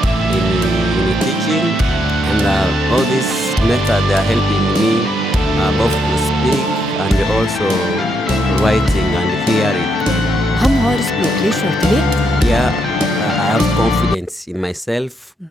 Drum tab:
CC |------|------|------|------|
RD |xxx-x-|x-x-x-|xxx-x-|x-x-x-|
SD |----o-|----o-|----o-|----o-|
BD |o-----|o-----|o-----|o-----|

CC |x-----|------|------|------|
RD |--x-xx|x-x-x-|x-x-xx|x-x-x-|
SD |o-o-o-|o-o-o-|o-o-o-|o-o-o-|
BD |o-----|o-----|o-----|o-----|